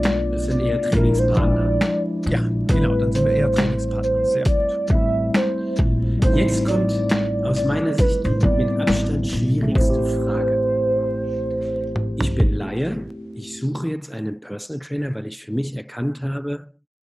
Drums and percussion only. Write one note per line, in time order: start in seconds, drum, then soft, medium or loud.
0.03 finger snap medium
0.03 snare loud
0.03 closed hi-hat medium
0.50 shaker soft
0.92 kick medium
0.92 closed hi-hat medium
1.34 kick medium
1.34 shaker soft
1.81 finger snap medium
1.81 snare loud
1.81 closed hi-hat soft
2.23 shaker soft
2.69 kick loud
2.69 closed hi-hat medium
3.15 closed hi-hat soft
3.15 shaker soft
3.56 finger snap medium
3.56 snare loud
3.56 closed hi-hat medium
4.03 shaker soft
4.45 kick medium
4.45 closed hi-hat medium
4.87 kick medium
4.87 shaker medium
5.34 finger snap medium
5.34 snare loud
5.34 closed hi-hat medium
5.76 kick medium
5.76 shaker soft
6.22 kick loud
6.22 closed hi-hat medium
6.68 closed hi-hat soft
6.68 shaker soft
7.09 finger snap medium
7.09 snare loud
7.09 closed hi-hat medium
7.56 closed hi-hat soft
7.56 shaker soft
7.98 kick medium
7.98 closed hi-hat medium
8.40 kick loud
8.40 shaker medium
8.87 finger snap medium
8.87 snare loud
8.87 closed hi-hat soft
9.29 shaker soft
9.75 kick loud
11.96 mid tom medium
12.21 floor tom medium
12.40 kick medium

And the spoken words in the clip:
Das sind eher Trainingspartner. Ja, genau, dann sind wir eher Trainingspartner. Sehr gut. Jetzt kommt aus meiner Sicht die mit Abstand schwierigste Frage. Ich bin Laie, ich suche jetzt einen Personal Trainer, weil ich für mich erkannt habe